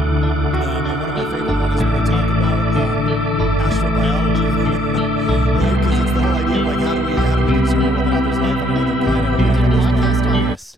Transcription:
Already playing: fingered electric bass D2, clean electric guitar D3 A3 D4, steel-string acoustic guitar E3 A3 D4, tonewheel organ E4 A4 F#5 D6
0.22 steel-string acoustic guitar D4, clean electric guitar D4
0.53 steel-string acoustic guitar F#4, clean electric guitar F#4
0.85 steel-string acoustic guitar D4, clean electric guitar D4
1.16 clean electric guitar A3, steel-string acoustic guitar F#4
1.48 fingered electric bass G1, steel-string acoustic guitar D4, clean electric guitar D4
1.80 fingered electric bass A1, clean electric guitar A2, steel-string acoustic guitar E3, tonewheel organ A4 D5 E5 D6
2.12 clean electric guitar E3, steel-string acoustic guitar A3
2.43 steel-string acoustic guitar D4, clean electric guitar E4
2.75 clean electric guitar D3, steel-string acoustic guitar A4
3.06 steel-string acoustic guitar A3, clean electric guitar A3
3.39 fingered electric bass G1, clean electric guitar E4, steel-string acoustic guitar A4
3.70 fingered electric bass A1, clean electric guitar A2, steel-string acoustic guitar E3
4.02 clean electric guitar E3, steel-string acoustic guitar A3
4.34 steel-string acoustic guitar D4, clean electric guitar E4
4.65 clean electric guitar D3, steel-string acoustic guitar A4
4.97 steel-string acoustic guitar A3, clean electric guitar A3
5.28 fingered electric bass B1, clean electric guitar E4, steel-string acoustic guitar A4
5.60 fingered electric bass C2, steel-string acoustic guitar G3, tonewheel organ B3 G5 C6
5.91 steel-string acoustic guitar B3, clean electric guitar B3
6.23 steel-string acoustic guitar E4, clean electric guitar G4
6.54 clean electric guitar G3, steel-string acoustic guitar G4
6.86 steel-string acoustic guitar B3, clean electric guitar E4
7.17 fingered electric bass B1, steel-string acoustic guitar G4, clean electric guitar G4
7.48 fingered electric bass C2, clean electric guitar C3, steel-string acoustic guitar G3, tonewheel organ B5
7.80 steel-string acoustic guitar B3, clean electric guitar B3
8.12 steel-string acoustic guitar E4, clean electric guitar G4
8.44 clean electric guitar G3, steel-string acoustic guitar G4
8.76 steel-string acoustic guitar B3, clean electric guitar E4
9.07 fingered electric bass A1, clean electric guitar G4, steel-string acoustic guitar G4
9.39 fingered electric bass B1, clean electric guitar B2, steel-string acoustic guitar G3, tonewheel organ A4 D5
9.71 clean electric guitar A3, steel-string acoustic guitar B3
10.02 steel-string acoustic guitar D4, clean electric guitar G4
10.34 clean electric guitar G3, steel-string acoustic guitar A4

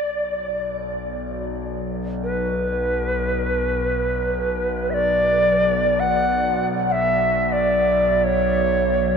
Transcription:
Already playing: synth drone B1, native american-style wooden flute D5
2.23 native american-style wooden flute B4
4.90 native american-style wooden flute D5 E5
6.00 native american-style wooden flute F#5
6.89 native american-style wooden flute E5 F#5
7.52 native american-style wooden flute D5
8.24 native american-style wooden flute C#5

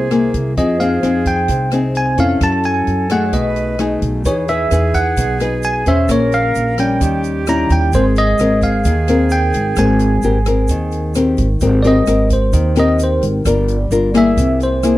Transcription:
Already playing: upright bass C2, nylon-string guitar C3, flute G#4, tine electric piano C5
0.11 nylon-string guitar A#3 E4 G#4, cross-stick, closed hi-hat
0.34 upright bass C2, kick, closed hi-hat
0.57 upright bass F2, nylon-string guitar F3 C4 D#4 G#4, flute G#4, tine electric piano D#5, kick, closed hi-hat
0.80 nylon-string guitar C4 D#4 G#4, tine electric piano F5, closed hi-hat
1.03 upright bass F2, nylon-string guitar C4 D#4 G#4, cross-stick, closed hi-hat
1.26 tine electric piano G5, kick, closed hi-hat
1.48 upright bass C2, nylon-string guitar C3, kick, closed hi-hat
1.71 nylon-string guitar C4 D#4 G#4, cross-stick, closed hi-hat
1.95 tine electric piano G#5, closed hi-hat
2.17 upright bass F2, nylon-string guitar C#4 E4 A4, tine electric piano F5, closed hi-hat
2.41 upright bass F#2, nylon-string guitar F#3, flute A4, tine electric piano A5, kick, cross-stick, closed hi-hat
2.63 tine electric piano G#5, closed hi-hat
2.87 upright bass F#2, closed hi-hat
3.10 nylon-string guitar A3 D#4 G#4, tine electric piano F#5, cross-stick, closed hi-hat
3.26 flute C#5
3.33 upright bass B1, nylon-string guitar B2, flute B4, tine electric piano D#5, kick, closed hi-hat
3.56 closed hi-hat
3.79 nylon-string guitar A3 D#4 G#4, cross-stick, closed hi-hat
4.02 upright bass B1, kick, closed hi-hat
4.24 upright bass E2, nylon-string guitar E3 D#4 G#4 B4, flute G#4, tine electric piano C#5, kick, closed hi-hat, shaker
4.48 nylon-string guitar D#4 G#4 B4, tine electric piano E5, closed hi-hat, shaker
4.71 upright bass E2, nylon-string guitar D#4 G#4 B4, cross-stick, closed hi-hat, shaker
4.94 tine electric piano F#5, kick, closed hi-hat, shaker
5.17 upright bass B1, nylon-string guitar B2, kick, closed hi-hat, shaker
5.40 nylon-string guitar D#4 G#4 B4, cross-stick, closed hi-hat, shaker
5.63 tine electric piano G#5, closed hi-hat, shaker
5.86 upright bass E2, nylon-string guitar C#4 G#4 C5, tine electric piano E5, closed hi-hat, shaker
6.09 upright bass A#1, nylon-string guitar A#3, flute A#4, tine electric piano C#5, kick, cross-stick, closed hi-hat, shaker
6.32 tine electric piano F5, closed hi-hat, shaker
6.55 upright bass A#1, closed hi-hat, shaker
6.78 nylon-string guitar G3 C#4, tine electric piano G5, cross-stick, closed hi-hat, shaker
7.01 upright bass D#2, nylon-string guitar D#3, flute G4, kick, closed hi-hat, shaker
7.24 closed hi-hat, shaker
7.47 nylon-string guitar G3 C#4 E4, tine electric piano A#5, cross-stick, closed hi-hat, shaker
7.70 upright bass D#2, tine electric piano G5, kick, closed hi-hat, shaker
7.93 upright bass G#1, nylon-string guitar G#3 C4 A#4, flute G#4, tine electric piano C5, kick, closed hi-hat, shaker
8.16 tine electric piano D#5, closed hi-hat, shaker
8.38 upright bass G#1, nylon-string guitar C4 A#4, cross-stick, closed hi-hat, shaker
8.61 tine electric piano F5, kick, closed hi-hat, shaker
8.84 upright bass D#2, nylon-string guitar D#3, kick, closed hi-hat, shaker
9.07 nylon-string guitar C4 A#4, cross-stick, closed hi-hat, shaker
9.30 tine electric piano G5, closed hi-hat, shaker
9.53 upright bass G#1, closed hi-hat, shaker
9.76 upright bass G#1, nylon-string guitar G#3 C4 A#4, tine electric piano G#5, kick, cross-stick, closed hi-hat, shaker
9.99 closed hi-hat, shaker
10.22 upright bass G#1, nylon-string guitar C4 G4 A#4, closed hi-hat, shaker
10.45 nylon-string guitar C4 A#4, cross-stick, closed hi-hat, shaker
10.68 upright bass D#2, nylon-string guitar D#3, kick, closed hi-hat, shaker
10.91 closed hi-hat, shaker
11.15 nylon-string guitar C4 G4 A#4, cross-stick, closed hi-hat, shaker
11.37 upright bass G#1, kick, closed hi-hat, shaker
11.60 upright bass G#1, nylon-string guitar G#3 C4 G4 A#4, kick, closed hi-hat, shaker
11.83 nylon-string guitar C4 G4 A#4, tine electric piano D5, closed hi-hat, shaker
11.87 tine electric piano D#5
12.07 upright bass G#1, nylon-string guitar C4 G4 A#4, cross-stick, closed hi-hat, shaker
12.30 tine electric piano C5, kick, closed hi-hat, shaker
12.53 upright bass D#2, nylon-string guitar D#3, kick, closed hi-hat, shaker
12.76 nylon-string guitar C4 G4 A#4, tine electric piano D#5, cross-stick, closed hi-hat, shaker
12.99 closed hi-hat, shaker
13.04 tine electric piano C5
13.22 upright bass G#1, closed hi-hat, shaker
13.45 upright bass G1, nylon-string guitar G3 D4 F4 A#4, kick, cross-stick, closed hi-hat, shaker
13.68 closed hi-hat, shaker
13.91 upright bass G1, nylon-string guitar D4 F4 A#4, closed hi-hat, shaker
14.14 nylon-string guitar A#3 E4 G#4, tine electric piano E5, cross-stick, closed hi-hat, shaker
14.37 upright bass C2, nylon-string guitar C3, kick, closed hi-hat, shaker
14.60 tine electric piano C5, closed hi-hat, shaker
14.83 nylon-string guitar A#3 E4 G#4, cross-stick, closed hi-hat, shaker

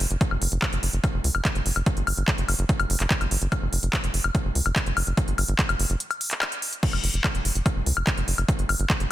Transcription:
0.00 analog synth bass F#1, open hi-hat
0.11 analog synth bass F#1, closed hi-hat
0.21 kick, closed hi-hat
0.31 analog synth bass F#1, high woodblock
0.42 analog synth bass F#1, open hi-hat
0.52 analog synth bass F#1, closed hi-hat
0.62 kick, clap, closed hi-hat, high woodblock
0.73 analog synth bass F#1, closed hi-hat
0.83 analog synth bass F#1, open hi-hat
0.93 analog synth bass F#1, closed hi-hat
1.04 kick, closed hi-hat, high woodblock
1.14 analog synth bass F#1
1.24 analog synth bass C#2, open hi-hat
1.35 analog synth bass F#1, closed hi-hat, high woodblock
1.45 kick, clap, closed hi-hat
1.55 analog synth bass F#1, closed hi-hat
1.66 analog synth bass F#1, open hi-hat
1.76 analog synth bass F#1, closed hi-hat, high woodblock
1.86 kick, closed hi-hat
1.97 analog synth bass G1, closed hi-hat
2.07 analog synth bass G1, open hi-hat, high woodblock
2.17 analog synth bass G1, closed hi-hat
2.28 kick, clap, closed hi-hat
2.38 analog synth bass F#1, closed hi-hat
2.48 analog synth bass F#1, open hi-hat, high woodblock
2.59 analog synth bass F#1, closed hi-hat
2.69 kick, closed hi-hat
2.80 analog synth bass F#1, closed hi-hat, high woodblock
2.90 analog synth bass F#1, open hi-hat
3.00 analog synth bass F#1, clap, closed hi-hat
3.11 kick, clap, closed hi-hat
3.21 analog synth bass G1, closed hi-hat, high woodblock
3.31 analog synth bass G1, open hi-hat
3.42 analog synth bass G1, closed hi-hat
3.52 kick, closed hi-hat, high woodblock
3.62 analog synth bass F#1
3.73 analog synth bass F#1, open hi-hat
3.83 analog synth bass F#1, closed hi-hat
3.93 kick, clap, closed hi-hat, high woodblock
4.04 analog synth bass F#1, closed hi-hat
4.14 analog synth bass F#1, open hi-hat
4.24 analog synth bass F#1, closed hi-hat, high woodblock
4.35 kick, closed hi-hat
4.45 analog synth bass F#1
4.55 analog synth bass C#2, open hi-hat
4.66 analog synth bass F#1, closed hi-hat, high woodblock
4.76 kick, clap, closed hi-hat
4.86 analog synth bass F#1, closed hi-hat
4.97 analog synth bass F#1, open hi-hat, high woodblock
5.07 analog synth bass F#1, closed hi-hat
5.17 kick, closed hi-hat
5.28 analog synth bass G1, closed hi-hat
5.38 analog synth bass G1, open hi-hat, high woodblock
5.48 analog synth bass G1, closed hi-hat
5.59 kick, clap, closed hi-hat
5.69 analog synth bass F#1, closed hi-hat, high woodblock
5.79 analog synth bass F#1, open hi-hat
5.90 analog synth bass F#1, closed hi-hat
6.00 closed hi-hat
6.11 closed hi-hat, high woodblock
6.21 open hi-hat
6.31 clap, closed hi-hat
6.42 clap, closed hi-hat, high woodblock
6.52 closed hi-hat
6.62 open hi-hat
6.73 closed hi-hat
6.83 kick, closed hi-hat, crash
6.93 analog synth bass F#1, high woodblock
7.04 analog synth bass F#1, open hi-hat
7.14 analog synth bass F#1, closed hi-hat
7.24 kick, clap, closed hi-hat, high woodblock
7.35 analog synth bass F#1, closed hi-hat
7.45 analog synth bass F#1, open hi-hat
7.55 analog synth bass F#1, closed hi-hat
7.66 kick, closed hi-hat, high woodblock
7.76 analog synth bass F#1
7.86 analog synth bass C#2, open hi-hat
7.97 analog synth bass F#1, closed hi-hat, high woodblock
8.07 kick, clap, closed hi-hat
8.17 analog synth bass F#1, closed hi-hat
8.28 analog synth bass F#1, open hi-hat
8.38 analog synth bass F#1, closed hi-hat, high woodblock
8.48 kick, closed hi-hat
8.59 analog synth bass G1, closed hi-hat
8.69 analog synth bass G1, open hi-hat, high woodblock
8.80 analog synth bass G1, closed hi-hat
8.90 kick, clap, closed hi-hat
9.00 analog synth bass F#1, closed hi-hat

